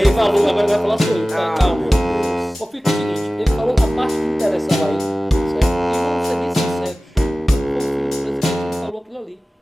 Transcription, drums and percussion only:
0.05 kick, closed hi-hat
0.36 closed hi-hat
0.68 closed hi-hat
0.98 snare, closed hi-hat
1.29 closed hi-hat
1.60 kick, closed hi-hat
1.92 kick, closed hi-hat
2.23 closed hi-hat
2.55 closed hi-hat
2.85 snare, closed hi-hat
3.16 closed hi-hat
3.47 kick, closed hi-hat
3.78 kick, closed hi-hat
4.09 closed hi-hat
4.39 closed hi-hat
4.69 snare, closed hi-hat
5.00 closed hi-hat
5.31 kick, closed hi-hat
5.62 kick, closed hi-hat
5.93 closed hi-hat
6.24 closed hi-hat
6.55 snare, closed hi-hat
6.86 closed hi-hat
7.17 kick, closed hi-hat
7.48 kick, closed hi-hat
7.80 closed hi-hat
8.11 closed hi-hat
8.42 snare, closed hi-hat
8.72 closed hi-hat

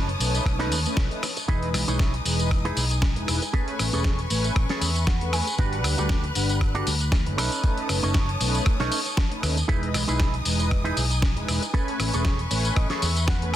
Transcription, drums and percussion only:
0.09 closed hi-hat
0.20 open hi-hat, tambourine
0.35 closed hi-hat, tambourine
0.46 kick, cross-stick, closed hi-hat
0.60 snare, closed hi-hat
0.72 open hi-hat, tambourine
0.86 closed hi-hat, tambourine
0.97 kick, snare, closed hi-hat
1.11 closed hi-hat
1.23 cross-stick, open hi-hat, tambourine
1.37 closed hi-hat, tambourine
1.48 kick, closed hi-hat
1.63 closed hi-hat
1.74 cross-stick, open hi-hat, tambourine
1.88 closed hi-hat, tambourine
1.99 kick, snare, closed hi-hat
2.14 closed hi-hat
2.26 open hi-hat, tambourine
2.39 closed hi-hat, tambourine
2.51 kick, cross-stick, closed hi-hat, tambourine
2.65 closed hi-hat
2.77 open hi-hat, tambourine
2.91 closed hi-hat, tambourine
3.02 kick, snare, closed hi-hat, tambourine
3.16 closed hi-hat
3.28 cross-stick, open hi-hat, tambourine
3.42 closed hi-hat, tambourine
3.54 kick, closed hi-hat, tambourine
3.68 closed hi-hat
3.79 cross-stick, open hi-hat, tambourine
3.93 closed hi-hat, tambourine
4.04 kick, snare, closed hi-hat, tambourine
4.19 closed hi-hat
4.30 open hi-hat, tambourine
4.44 closed hi-hat, tambourine
4.56 kick, cross-stick, closed hi-hat, tambourine
4.69 snare, closed hi-hat
4.82 open hi-hat, tambourine
4.96 closed hi-hat, tambourine
5.07 kick, snare, closed hi-hat, tambourine
5.21 closed hi-hat
5.33 cross-stick, open hi-hat, tambourine
5.47 closed hi-hat, tambourine
5.58 kick, closed hi-hat, tambourine
5.73 closed hi-hat
5.84 cross-stick, open hi-hat, tambourine
5.98 closed hi-hat, tambourine
6.09 kick, snare, closed hi-hat, tambourine
6.24 closed hi-hat
6.35 open hi-hat, tambourine
6.49 closed hi-hat, tambourine
6.61 kick, cross-stick, closed hi-hat
6.75 closed hi-hat
6.87 open hi-hat, tambourine
7.01 closed hi-hat, tambourine
7.12 kick, snare, closed hi-hat, tambourine
7.26 closed hi-hat
7.38 cross-stick, open hi-hat, tambourine
7.52 closed hi-hat, tambourine
7.64 kick, closed hi-hat
7.77 closed hi-hat
7.89 cross-stick, open hi-hat, tambourine
8.03 closed hi-hat, tambourine
8.14 kick, snare, closed hi-hat
8.29 closed hi-hat
8.41 open hi-hat, tambourine
8.54 closed hi-hat, tambourine
8.66 kick, cross-stick, closed hi-hat
8.80 snare, closed hi-hat
8.92 open hi-hat, tambourine
9.06 closed hi-hat, tambourine
9.17 kick, snare, closed hi-hat
9.32 closed hi-hat
9.43 cross-stick, open hi-hat, tambourine
9.57 closed hi-hat, tambourine
9.69 kick, closed hi-hat, tambourine
9.83 closed hi-hat
9.94 cross-stick, open hi-hat, tambourine
10.08 closed hi-hat, tambourine
10.20 kick, snare, closed hi-hat, tambourine
10.34 closed hi-hat
10.45 open hi-hat, tambourine
10.59 closed hi-hat, tambourine
10.71 kick, cross-stick, closed hi-hat, tambourine
10.85 closed hi-hat
10.97 open hi-hat, tambourine
11.11 closed hi-hat, tambourine
11.22 kick, snare, closed hi-hat, tambourine
11.37 closed hi-hat
11.48 cross-stick, open hi-hat, tambourine
11.62 closed hi-hat, tambourine
11.74 kick, closed hi-hat, tambourine
11.88 closed hi-hat
12.00 cross-stick, open hi-hat, tambourine
12.14 closed hi-hat, tambourine
12.25 kick, snare, closed hi-hat, tambourine
12.39 closed hi-hat
12.51 open hi-hat, tambourine
12.65 closed hi-hat, tambourine
12.76 kick, cross-stick, closed hi-hat, tambourine
12.90 snare, closed hi-hat
13.02 open hi-hat, tambourine
13.16 closed hi-hat, tambourine
13.28 kick, snare, closed hi-hat
13.42 closed hi-hat

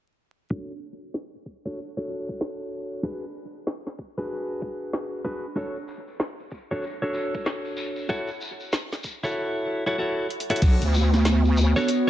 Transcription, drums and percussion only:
0.51 kick
1.14 snare
1.46 kick
2.29 kick
2.41 snare
3.04 kick
3.67 snare
3.87 snare
3.99 kick
4.62 kick
4.93 snare
5.25 kick
5.57 kick, shekere
5.76 shekere
5.88 shekere
6.07 shekere
6.19 snare, shekere
6.39 shekere
6.51 kick, shekere
6.71 shekere
6.82 shekere
7.02 shekere
7.14 shekere
7.34 kick, shekere
7.45 snare, shekere
7.65 shekere
7.77 shekere
7.96 shekere
8.09 kick, shekere
8.27 shekere
8.41 shekere
8.60 shekere
8.72 snare, shekere
8.92 snare, shekere
9.04 kick, shekere
9.24 shekere
10.30 closed hi-hat
10.40 closed hi-hat
10.50 closed hi-hat
10.56 closed hi-hat
10.62 kick, closed hi-hat, crash, shekere
10.82 closed hi-hat, shekere
10.94 shekere
11.13 snare, shekere
11.25 snare, closed hi-hat, shekere
11.45 shekere
11.57 shekere
11.76 shekere
11.88 closed hi-hat, shekere

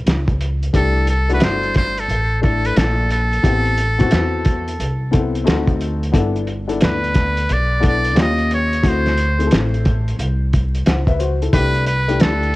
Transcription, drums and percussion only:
0.07 snare, closed hi-hat
0.28 kick, closed hi-hat
0.41 closed hi-hat
0.63 closed hi-hat
0.74 kick, closed hi-hat
1.07 closed hi-hat
1.30 closed hi-hat
1.40 snare, closed hi-hat
1.63 closed hi-hat
1.74 kick, snare, closed hi-hat
1.98 closed hi-hat
2.09 closed hi-hat
2.43 kick, closed hi-hat
2.65 closed hi-hat
2.76 snare, closed hi-hat
3.10 closed hi-hat
3.33 closed hi-hat
3.44 kick, closed hi-hat
3.65 closed hi-hat
3.78 closed hi-hat
4.00 kick, closed hi-hat
4.11 snare, closed hi-hat
4.45 kick, closed hi-hat
4.68 closed hi-hat
4.80 closed hi-hat
5.13 kick, closed hi-hat
5.35 closed hi-hat
5.47 snare, closed hi-hat
5.68 kick, closed hi-hat
5.81 closed hi-hat
6.03 closed hi-hat
6.14 kick, closed hi-hat
6.36 closed hi-hat
6.47 closed hi-hat
6.69 closed hi-hat
6.81 snare, closed hi-hat
7.04 closed hi-hat
7.14 kick, snare, closed hi-hat
7.37 closed hi-hat
7.49 closed hi-hat
7.83 kick, closed hi-hat
8.04 closed hi-hat
8.16 snare, closed hi-hat
8.38 closed hi-hat
8.51 closed hi-hat
8.73 closed hi-hat
8.84 kick, closed hi-hat
9.06 snare, closed hi-hat
9.17 closed hi-hat
9.40 closed hi-hat
9.51 snare, closed hi-hat
9.74 closed hi-hat
9.85 kick, closed hi-hat
10.08 closed hi-hat
10.19 closed hi-hat
10.53 kick, closed hi-hat
10.75 closed hi-hat
10.86 snare, closed hi-hat
11.07 kick, closed hi-hat
11.20 closed hi-hat
11.42 closed hi-hat
11.53 kick, closed hi-hat
11.75 closed hi-hat
11.86 closed hi-hat
12.09 closed hi-hat
12.20 snare, closed hi-hat
12.43 closed hi-hat

